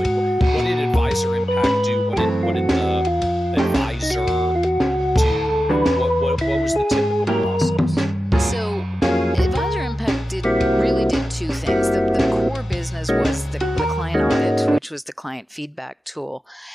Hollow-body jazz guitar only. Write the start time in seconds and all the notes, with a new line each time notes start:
2.17 E3 A3 C4
3.58 F3 A3 D#4 G4
5.69 E3 G3 D4 F#4
7.27 F#3 A#3 E4 G4
8.32 F#3 A#3 F4 G#4
9.39 F#4
9.57 A#4
13.61 F#4
13.80 A#4
14.68 D3 D4